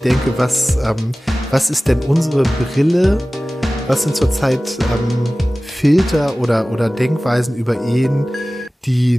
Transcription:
0.09 C3 D4 G4 A#4 C5, kick, snare, clap, closed hi-hat
0.16 D#4
0.26 closed hi-hat
0.40 closed hi-hat
0.55 closed hi-hat
0.69 kick, closed hi-hat
0.85 closed hi-hat
0.98 closed hi-hat
1.14 closed hi-hat
1.28 kick, snare, clap, closed hi-hat
1.43 closed hi-hat
1.57 closed hi-hat
1.73 closed hi-hat
1.86 C3 D#4 G4 A#4 D5, kick, closed hi-hat
2.02 closed hi-hat
2.16 C3 D#4 G4 A#4 D#5, closed hi-hat
2.31 closed hi-hat
2.45 kick, snare, clap, closed hi-hat
2.61 closed hi-hat
2.74 closed hi-hat
2.90 closed hi-hat
3.04 C3 D#4 G4 A#4 D5, kick, closed hi-hat
3.20 closed hi-hat
3.33 C3 D#4 G4 A#4 D5 A#5, closed hi-hat
3.49 closed hi-hat
3.63 F#5, kick, snare, clap, closed hi-hat
3.79 closed hi-hat
3.92 G#3 D#4 F#4 A#4 B4, closed hi-hat
4.08 closed hi-hat
4.22 kick, closed hi-hat
4.38 closed hi-hat
4.51 G#3 D#4 F#4 A#4 B4, closed hi-hat
4.67 closed hi-hat
4.80 G#3 D#4 F#4 A#4 B4, kick, snare, clap, closed hi-hat
4.97 closed hi-hat
5.10 closed hi-hat
5.26 closed hi-hat
5.40 kick, closed hi-hat
5.56 closed hi-hat
5.69 closed hi-hat
5.85 closed hi-hat
5.98 kick, snare, clap, closed hi-hat
6.14 closed hi-hat
6.28 closed hi-hat
6.44 closed hi-hat
6.57 G#3 D#4 F#4 A#4 C#5
6.87 G#3 D#4 F#4 A#4 B4
7.74 G#3 D#4 F#4 A#4 B4
8.04 G#3 D#4 F#4 A#4 B4
8.34 G#6

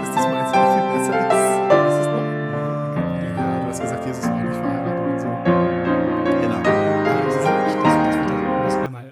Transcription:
Already playing: C3 G3 E4 G4 C5 E5
0.17 C3 C5 A5
0.53 G3 C5 G5
0.93 C3
1.12 A4 F5
1.30 G3 G4 E5
1.70 D3 F4 D5
2.12 A3
2.53 D3
2.96 F2
3.37 C3 G5
3.80 A3 F5
4.23 A#1 A#2
4.43 F3
4.64 C#4
4.85 F3
5.05 C#4
5.25 A#2
5.45 F2 F3 F4 C#5
5.66 F3
5.85 C#4 D#4 C5
6.07 F3
6.25 C#4 F4 C#5
6.46 A#2
6.64 G#1 G#2 G4 D#5
6.87 D#3
7.05 G#3 G#4 F5
7.25 C4
7.45 G3 A#4 G5
7.65 D#4
7.78 C6
7.84 D#2 D#3 D#5 A#5
8.05 D#3
8.25 G3
8.45 C4
8.65 G3

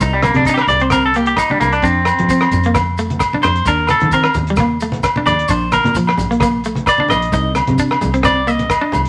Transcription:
0.00 C2 D#4, muted clean electric guitar stroke, kick, closed hi-hat, maracas
0.13 G3
0.22 A#3, cross-stick, closed hi-hat, high conga, low agogo, maracas
0.34 C3 D4, closed hi-hat, high conga, low conga
0.45 D#4, kick, closed hi-hat, maracas
0.49 D4
0.54 G4, cross-stick
0.58 A#4, low agogo
0.67 C2 D5, closed hi-hat, low conga, maracas
0.80 C4 C5, closed hi-hat
0.90 C4 A#4, kick, cross-stick, closed hi-hat, high conga, low agogo, maracas
1.06 A4
1.14 A#3 G4, closed hi-hat, maracas
1.26 G4, closed hi-hat
1.36 D#4, kick, cross-stick, closed hi-hat, low agogo, maracas
1.50 G3 D4, high conga
1.60 C2 A#3, closed hi-hat, low conga, low agogo, maracas
1.72 D4, closed hi-hat
1.82 F2 C4 D4, kick, closed hi-hat, maracas
2.05 cross-stick, closed hi-hat, low agogo, maracas
2.19 F3, closed hi-hat, low conga
2.29 C4, kick, closed hi-hat, maracas
2.41 cross-stick, low agogo
2.51 F2, kick, closed hi-hat, low conga, maracas
2.64 A#3, closed hi-hat
2.74 muted clean electric guitar stroke, kick, cross-stick, closed hi-hat, high conga, low agogo, maracas
2.97 A3, closed hi-hat, maracas
3.10 closed hi-hat, high conga
3.19 kick, cross-stick, closed hi-hat, low agogo, maracas
3.33 D4, high conga
3.42 F2 C5, cross-stick, closed hi-hat, low conga, low agogo, maracas
3.56 closed hi-hat
3.65 D#2 D4 A#4, kick, closed hi-hat, maracas
3.87 A4, cross-stick, closed hi-hat, high conga, low agogo, maracas
4.00 D#3, closed hi-hat, high conga, low conga
4.11 C4 A#4, kick, closed hi-hat, maracas
4.23 cross-stick, low agogo
4.34 D#2, closed hi-hat, low conga, maracas
4.47 G3, closed hi-hat
4.56 kick, cross-stick, closed hi-hat, high conga, low agogo, maracas
4.60 A#3
4.80 A3, closed hi-hat, maracas
4.92 closed hi-hat, high conga
5.03 kick, cross-stick, closed hi-hat, low agogo, maracas
5.16 D4, high conga
5.26 D#2 D5, closed hi-hat, low conga, low agogo, maracas
5.39 closed hi-hat
5.48 A#1 D4 C5, kick, closed hi-hat, maracas
5.72 A#4, cross-stick, closed hi-hat, high conga, low agogo, maracas
5.84 A#2, closed hi-hat, high conga, low conga
5.95 F3, kick, closed hi-hat, maracas
6.07 cross-stick, low agogo
6.17 A#1, kick, closed hi-hat, low conga, maracas
6.31 A#3, closed hi-hat
6.40 A#3, kick, cross-stick, closed hi-hat, high conga, low agogo, maracas
6.64 A3, closed hi-hat, maracas
6.75 closed hi-hat, high conga
6.86 D5, kick, cross-stick, closed hi-hat, low agogo, maracas
6.98 D4, high conga
7.08 A#1 D#5, cross-stick, closed hi-hat, low conga, low agogo, maracas
7.22 closed hi-hat
7.32 C2 D#4, kick, closed hi-hat, maracas
7.55 cross-stick, closed hi-hat, high conga, low agogo, maracas
7.67 C3, closed hi-hat, high conga, low conga
7.78 D4, kick, closed hi-hat, maracas
7.91 cross-stick, low agogo
8.01 C2, closed hi-hat, low conga, maracas
8.14 C4, closed hi-hat
8.23 C4 D5, kick, cross-stick, closed hi-hat, high conga, low agogo, maracas
8.47 A#3 D#5, closed hi-hat, maracas
8.59 closed hi-hat, high conga
8.70 kick, cross-stick, closed hi-hat, low agogo, maracas
8.81 D4
8.92 C2, closed hi-hat, low conga, low agogo, maracas
9.05 closed hi-hat

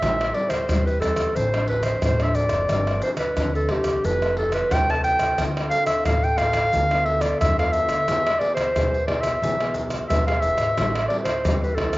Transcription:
Already playing: E5
0.01 A1 A2 G3 C4 E4, pandeiro, tamborim, maracas, surdo
0.21 pandeiro, tamborim, maracas
0.34 G3 C4 E4 D5, pandeiro
0.49 C5, pandeiro, tamborim, maracas, surdo
0.69 E2 E3 G3 C4 E4, pandeiro, tamborim, maracas, surdo
0.86 B4, pandeiro, maracas
1.00 E2 G3 C4 E4 A4, pandeiro, tamborim, maracas
1.16 pandeiro, tamborim, maracas, surdo
1.35 A1 A2 F3 C4 D4 C5, pandeiro, maracas, surdo
1.54 F3 C4 D4, pandeiro, tamborim, maracas
1.68 B4, pandeiro, surdo
1.83 C5, pandeiro, tamborim, maracas
2.02 A1 A2 C5, pandeiro, tamborim, maracas, surdo
2.20 F3 C4 D4 E5, pandeiro, tamborim, maracas
2.35 D5, pandeiro, maracas, surdo
2.49 F#1, pandeiro, tamborim, maracas, surdo
2.69 G1 G2 F3 C4 D4, pandeiro, tamborim, maracas, surdo
2.87 pandeiro, tamborim, maracas
3.02 C5, pandeiro, maracas
3.17 B4, pandeiro, tamborim, maracas, surdo
3.36 D2 D3 F3 C4 D4, pandeiro, tamborim, maracas, surdo
3.55 A4, pandeiro, maracas
3.69 C2 F3 C4 D4 G4, pandeiro, tamborim
3.84 pandeiro, tamborim, maracas, surdo
4.04 F1 F3 C4 E4 A4 B4, pandeiro, maracas, surdo
4.22 C4 E4 A4, pandeiro, tamborim, maracas
4.37 A4, pandeiro, surdo
4.52 B4, pandeiro, tamborim, maracas
4.71 C2 C3 G5, pandeiro, tamborim, maracas, surdo
4.90 C4 E4 A4 A5, pandeiro, tamborim, maracas
5.04 G5, pandeiro, maracas, surdo
5.19 C2, pandeiro, tamborim, maracas, surdo
5.38 D2 D3 C4 F4 A4, pandeiro, tamborim, maracas, surdo
5.57 pandeiro, tamborim, maracas
5.70 C4 F4 A4 F5, pandeiro, maracas
5.86 E5, pandeiro, tamborim, maracas, surdo
6.05 A1 A2 C4 F4 A4 F5, pandeiro, tamborim, maracas, surdo
6.23 G5, pandeiro, maracas
6.37 A1 C4 F4 A4 F5, pandeiro, tamborim, maracas
6.53 pandeiro, tamborim, maracas, surdo
6.73 D2 D3 B3 F4 A4, pandeiro, maracas, surdo
6.91 B3 F4 A4, pandeiro, tamborim, maracas
7.05 E5, pandeiro, surdo
7.21 D5, pandeiro, tamborim, maracas
7.40 F2 D3 E5, pandeiro, tamborim, maracas, surdo
7.59 B3 F4 A4 F5, pandeiro, tamborim, maracas
7.72 E5, pandeiro, maracas
7.89 D2, pandeiro, tamborim, maracas, surdo
8.08 E2 E3 B3 E4 G#4, pandeiro, tamborim, maracas, surdo
8.27 pandeiro, tamborim, maracas
8.39 B3 E4 G#4 D5, pandeiro
8.54 C5, pandeiro, tamborim, maracas, surdo
8.76 B1 B2 B3 E4 G#4, pandeiro, tamborim, maracas, surdo
8.94 pandeiro, maracas
9.07 B1 B3 E4 G#4 D5, pandeiro, tamborim
9.21 E5, pandeiro, tamborim, maracas, surdo
9.42 B1 E3 B3 E4 G#4, pandeiro, maracas, surdo
9.60 B3 E4 G#4, pandeiro, tamborim, maracas
9.74 pandeiro, maracas, surdo
9.90 pandeiro, tamborim, maracas
10.08 B1 B2 B3 E4 G#4 E5, pandeiro, tamborim, maracas, surdo
10.27 B3 E4 G#4 F5, pandeiro, tamborim, maracas
10.40 E1 E5, pandeiro, maracas, surdo
10.57 G#1, pandeiro, tamborim, maracas, surdo
10.77 A1 A2 G3 C4 E4, pandeiro, tamborim, maracas, surdo
10.96 pandeiro, tamborim, maracas
11.08 G3 C4 E4 D5, pandeiro
11.24 C5, pandeiro, tamborim, maracas, surdo
11.44 E2 E3 G3 C4 E4, pandeiro, tamborim, maracas, surdo
11.62 B4, pandeiro, maracas
11.75 C2 G3 C4 E4 A4, pandeiro, tamborim
11.93 pandeiro, tamborim, maracas, surdo

